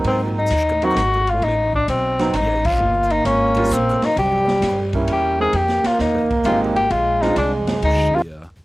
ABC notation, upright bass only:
X:1
M:3/4
L:1/8
Q:"Swing" 1/4=131
K:Ab
V:1 name="Upright bass" clef=bass
A,,2 E,,2 A,,,2 | =A,,,2 _C,,2 A,,,2 | G,,,2 A,,,2 B,,, z | C,,2 G,,2 =E,,2 |
F,, z E,,2 A,,,2 | B,,,2 C,,2 =D,, z |]